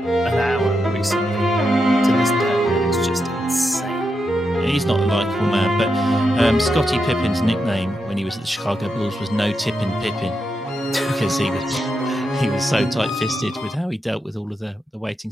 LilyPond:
<<
  \new Staff \with { instrumentName = "Violin" } { \time 2/4 \key f \minor \tempo 4 = 114 f''4 c''4~ | c''4 ees''4 | des''4 bes'4 | aes'4. r8 |
r4 c''4~ | c''4 f''8 ees''8~ | \key bes \minor ees''2 | des''4. r8 |
ees'''8 des'''8 c'''8 bes''8 | c'''8 c'''8 f''4 | f'''8 ees'''8 des'''8 bes''8 | c'''8 c'''8 aes''4 |
\key g \phrygian f'''8 ees'''8 d'''8 c'''8 | }
  \new Staff \with { instrumentName = "Violin" } { \time 2/4 \key f \minor f''4 e''4 | f''2 | f''4 bes''4 | aes''4 g''8 r8 |
r8 f''8 r8 e''8 | r8 f''8 r8 f''8 | \key bes \minor c''8 des''8 ees''4 | des''4 des''8 ges''8 |
bes'8 des''8 bes'8 des''8 | ees''8 f''8 des''8 bes'8 | aes'8 des''8 aes'8 des''8 | aes'8 c''8 aes'8 des''8 |
\key g \phrygian r8 g'8 r8 g'8 | }
  \new Staff \with { instrumentName = "Viola" } { \time 2/4 \key f \minor bes'8 aes'8 g'8 e'8 | f'8 f'8 c'4 | f'8 aes'8 g'8 f'8 | c'4 e'16 f'16 g'16 aes'16 |
bes'8 aes'8 g'8 e'8 | f'8 f'8 c'4 | \key bes \minor aes'8 ges'8 f'8 c'8 | bes4 r4 |
des'8 f'8 des'8 f'8 | ees'8 f'8 des'8 f'8 | des'8 f'8 des'8 f'8 | ees'8 ges'8 des'8 f'8 |
\key g \phrygian r8 d'8 r8 ees'8 | }
  \new Staff \with { instrumentName = "Cello" } { \clef bass \time 2/4 \key f \minor f,4 g,4 | aes,4 aes4 | bes,4 f,4 | c4 c4 |
f,4 g,4 | aes,4 aes,4 | \key bes \minor ees,4 f,4 | bes,4. r8 |
bes,2 | a,4 bes,4 | des2 | c4 des4 |
\key g \phrygian b,4 c4 | }
>>